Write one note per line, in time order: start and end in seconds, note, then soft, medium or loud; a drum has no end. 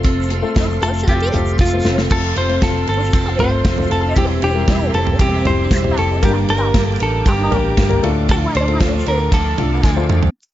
0.00 0.42 F1 loud
0.00 0.52 C3 medium
0.00 0.30 F3 medium
0.00 0.40 A3 medium
0.00 0.40 C4 medium
0.00 0.40 F4 medium
0.00 0.40 A4 medium
0.00 2.09 A4 medium
0.00 2.07 F5 medium
0.00 2.08 C6 medium
0.04 0.30 C4 loud
0.04 0.30 F4 loud
0.04 0.27 A4 loud
0.04 kick loud
0.04 closed hi-hat medium
0.29 0.54 C4 medium
0.29 0.56 F4 medium
0.29 0.55 A4 medium
0.29 closed hi-hat medium
0.42 0.79 A3 medium
0.42 0.79 C4 medium
0.42 0.80 F4 medium
0.42 0.79 A4 loud
0.54 0.77 F1 medium
0.54 0.81 F3 medium
0.54 0.82 C4 medium
0.54 0.81 F4 medium
0.54 0.79 A4 medium
0.54 kick loud
0.54 snare loud
0.54 closed hi-hat medium
0.81 1.03 F1 medium
0.81 1.31 A3 medium
0.81 1.31 C4 medium
0.81 1.07 C4 medium
0.81 1.31 F4 medium
0.81 1.08 F4 medium
0.81 1.07 A4 medium
0.81 1.31 A4 medium
0.81 closed hi-hat medium
1.07 1.29 F1 loud
1.07 1.33 F3 medium
1.07 1.34 C4 loud
1.07 1.33 F4 medium
1.07 1.56 G4 loud
1.07 1.31 A4 medium
1.07 kick loud
1.07 closed hi-hat medium
1.32 1.54 F1 loud
1.32 1.70 A3 medium
1.32 1.70 C4 medium
1.32 1.58 C4 soft
1.32 1.70 F4 medium
1.32 1.60 F4 medium
1.32 1.59 A4 medium
1.32 1.70 A4 medium
1.32 closed hi-hat medium
1.32 floor tom medium
1.58 1.80 F1 loud
1.58 1.84 F3 medium
1.58 1.85 C4 medium
1.58 1.85 F4 medium
1.58 1.83 A4 medium
1.58 kick loud
1.58 snare medium
1.73 2.09 A3 medium
1.73 2.09 C4 medium
1.73 2.09 F4 medium
1.73 2.09 C5 medium
1.84 2.06 F1 loud
1.84 2.09 C4 medium
1.84 2.10 F4 medium
1.84 2.10 A4 medium
1.84 snare medium
1.98 snare medium
2.10 2.32 F1 medium
2.10 2.84 C3 medium
2.10 2.36 F3 medium
2.10 2.47 A3 medium
2.10 2.36 C4 loud
2.10 2.48 C4 medium
2.10 2.47 F4 medium
2.10 2.36 F4 loud
2.10 4.14 A4 medium
2.10 2.48 A4 medium
2.10 2.34 A4 loud
2.10 4.15 F5 medium
2.10 6.18 C6 medium
2.10 kick loud
2.10 crash medium
2.35 2.58 F1 medium
2.35 2.61 C4 medium
2.35 2.62 F4 medium
2.35 2.62 A4 medium
2.35 2.63 C5 medium
2.35 ride medium
2.49 3.34 A3 medium
2.49 3.34 C4 medium
2.49 3.34 F4 medium
2.49 3.35 C5 medium
2.49 ride soft
2.61 2.83 F1 medium
2.61 2.87 F3 medium
2.61 2.88 C4 medium
2.61 2.88 F4 medium
2.61 2.86 A4 medium
2.61 kick loud
2.61 snare loud
2.61 ride medium
2.87 3.09 G1 medium
2.87 3.13 C4 soft
2.87 3.13 F4 medium
2.87 3.13 A4 medium
2.87 ride medium
3.13 3.35 F1 loud
3.13 3.39 F3 medium
3.13 3.40 C4 loud
3.13 3.40 F4 loud
3.13 3.38 A4 loud
3.13 kick loud
3.13 ride medium
3.39 3.60 G1 medium
3.39 3.76 A3 medium
3.39 3.76 C4 medium
3.39 3.64 C4 medium
3.39 3.76 F4 medium
3.39 3.66 F4 medium
3.39 3.65 A4 medium
3.39 3.76 C5 medium
3.39 3.91 C5 loud
3.39 floor tom medium
3.39 ride medium
3.64 3.86 F1 medium
3.64 3.91 F3 medium
3.64 3.91 C4 medium
3.64 3.91 F4 medium
3.64 3.89 A4 medium
3.64 kick loud
3.64 snare loud
3.64 ride medium
3.78 4.15 A3 medium
3.78 4.15 C4 medium
3.78 4.15 F4 medium
3.78 4.14 A4 medium
3.78 floor tom medium
3.90 4.12 F1 medium
3.90 4.16 C4 soft
3.90 4.17 F4 medium
3.90 4.16 A4 medium
3.90 ride medium
4.15 4.38 E1 loud
4.15 4.42 E3 medium
4.15 4.90 E3 medium
4.15 4.53 G3 medium
4.15 4.43 G3 loud
4.15 4.53 C4 medium
4.15 4.43 C4 loud
4.15 4.53 E4 medium
4.15 4.42 E4 loud
4.15 6.20 G4 medium
4.15 4.53 G4 medium
4.15 4.40 G4 loud
4.15 6.20 E5 medium
4.15 kick loud
4.15 ride medium
4.41 4.64 E1 loud
4.41 4.68 C4 soft
4.41 4.69 E4 medium
4.41 4.68 G4 medium
4.41 ride medium
4.55 5.40 G3 medium
4.55 5.40 C4 medium
4.55 5.40 E4 medium
4.55 5.40 A#4 medium
4.67 4.89 E1 medium
4.67 4.94 G3 medium
4.67 4.94 C4 medium
4.67 4.94 E4 medium
4.67 4.92 G4 medium
4.67 kick loud
4.67 snare loud
4.67 ride medium
4.93 5.15 F1 medium
4.93 5.20 C4 medium
4.93 5.20 E4 medium
4.93 5.20 G4 medium
4.93 5.21 A4 medium
4.93 ride medium
5.07 floor tom medium
5.19 5.41 E1 loud
5.19 5.45 E3 medium
5.19 5.46 G3 loud
5.19 5.46 C4 loud
5.19 5.46 E4 loud
5.19 5.44 G4 loud
5.19 kick loud
5.19 ride medium
5.45 5.67 F1 loud
5.45 5.82 G3 medium
5.45 5.82 C4 medium
5.45 5.71 C4 soft
5.45 5.82 E4 medium
5.45 5.72 E4 medium
5.45 5.71 G4 medium
5.45 5.82 G4 medium
5.45 5.98 C5 loud
5.45 floor tom medium
5.45 ride medium
5.71 5.92 E1 loud
5.71 5.97 G3 medium
5.71 5.98 C4 medium
5.71 5.97 E4 medium
5.71 5.95 G4 medium
5.71 kick loud
5.71 snare loud
5.71 ride medium
5.83 6.20 G3 medium
5.83 6.20 C4 medium
5.83 6.20 E4 medium
5.83 6.20 G4 medium
5.83 floor tom medium
5.96 6.23 F1 loud
5.96 6.23 C4 medium
5.96 6.24 E4 medium
5.96 6.23 G4 medium
5.96 6.25 A4 medium
5.96 ride medium
6.22 6.44 G1 loud
6.22 6.96 G2 medium
6.22 6.49 G2 loud
6.22 6.96 D3 medium
6.22 6.49 D3 medium
6.22 6.49 G3 loud
6.22 6.59 A#3 medium
6.22 6.49 A#3 loud
6.22 6.59 D4 medium
6.22 6.48 D4 loud
6.22 6.59 G4 medium
6.22 6.32 G4 loud
6.22 6.59 A#4 medium
6.22 8.01 A#4 medium
6.22 6.47 A#4 loud
6.22 8.02 G5 medium
6.22 10.31 D6 medium
6.22 kick loud
6.22 ride medium
6.48 6.70 G1 medium
6.48 6.73 G3 medium
6.48 6.74 A#3 medium
6.48 6.75 D4 medium
6.48 6.74 A#4 medium
6.48 ride medium
6.60 7.46 A#3 medium
6.60 7.46 D4 medium
6.60 7.46 G4 medium
6.60 7.46 A#4 medium
6.74 6.95 G1 loud
6.74 7.00 G3 medium
6.74 7.01 A#3 medium
6.74 7.00 D4 medium
6.74 6.98 A#4 medium
6.74 kick loud
6.74 snare loud
6.74 ride medium
6.85 6.97 A4 medium
6.99 7.21 A1 medium
6.99 7.25 G3 medium
6.99 7.26 A#3 medium
6.99 7.26 D4 medium
6.99 7.28 A4 medium
6.99 7.26 A#4 medium
6.99 ride medium
7.25 7.47 G1 loud
7.25 7.52 G2 loud
7.25 7.52 D3 medium
7.25 7.52 G3 loud
7.25 7.52 A#3 loud
7.25 7.51 D4 loud
7.25 8.01 G4 medium
7.25 7.50 A#4 loud
7.25 kick loud
7.25 ride medium
7.51 7.73 A1 medium
7.51 7.76 G3 soft
7.51 7.88 A#3 medium
7.51 7.77 A#3 medium
7.51 7.88 D4 medium
7.51 7.78 D4 medium
7.51 7.88 G4 medium
7.51 7.77 A#4 medium
7.51 7.88 A#4 medium
7.51 floor tom medium
7.51 ride medium
7.77 7.99 G1 medium
7.77 8.03 G3 medium
7.77 8.04 A#3 medium
7.77 8.04 D4 medium
7.77 8.03 A#4 medium
7.77 kick loud
7.77 snare loud
7.77 ride medium
7.89 8.03 A#3 medium
7.89 8.01 D4 medium
7.89 8.03 G4 medium
7.89 8.03 A#4 medium
7.89 floor tom medium
8.03 8.46 D2 loud
8.03 8.76 A2 medium
8.03 8.64 A3 loud
8.03 8.64 D4 medium
8.03 8.29 D4 medium
8.03 8.64 F4 medium
8.03 8.29 F4 medium
8.03 8.64 A4 loud
8.03 10.31 A4 medium
8.03 8.29 A4 medium
8.03 10.31 F5 medium
8.03 ride medium
8.29 8.55 D3 medium
8.29 8.55 F3 medium
8.29 8.55 D4 medium
8.29 8.55 F4 loud
8.29 8.53 A4 loud
8.29 kick loud
8.29 ride medium
8.55 8.76 D2 medium
8.55 8.80 D4 medium
8.55 8.81 F4 medium
8.55 8.81 A4 medium
8.55 9.08 C5 loud
8.55 ride medium
8.68 9.53 A3 medium
8.68 9.53 D4 medium
8.68 9.53 F4 medium
8.68 9.53 A4 medium
8.68 ride soft
8.80 9.02 D2 medium
8.80 9.06 F3 medium
8.80 9.07 D4 medium
8.80 9.06 F4 medium
8.80 9.04 A4 medium
8.80 kick loud
8.80 snare loud
8.80 ride medium
9.06 9.28 D2 medium
9.06 9.32 D4 medium
9.06 9.33 F4 medium
9.06 9.32 A4 medium
9.06 9.33 A#4 medium
9.06 ride medium
9.32 9.53 D2 loud
9.32 9.58 D3 medium
9.32 9.58 F3 loud
9.32 9.59 D4 loud
9.32 9.58 F4 medium
9.32 9.56 A4 loud
9.32 kick loud
9.32 ride medium
9.58 9.80 C2 medium
9.58 9.95 A3 medium
9.58 9.95 D4 medium
9.58 9.83 D4 soft
9.58 9.94 F4 medium
9.58 9.84 F4 medium
9.58 9.84 A4 medium
9.58 9.95 A4 medium
9.58 floor tom medium
9.58 ride medium
9.83 10.11 D2 loud
9.83 10.09 F3 medium
9.83 10.10 D4 medium
9.83 10.10 F4 medium
9.83 10.08 A4 medium
9.83 kick loud
9.83 snare medium
9.96 10.31 A3 medium
9.96 10.31 D4 medium
9.96 10.31 F4 medium
9.96 10.31 C5 medium
10.09 10.31 E2 medium
10.09 10.31 D4 soft
10.09 10.31 F4 medium
10.09 10.31 A4 medium
10.09 mid tom medium
10.23 floor tom medium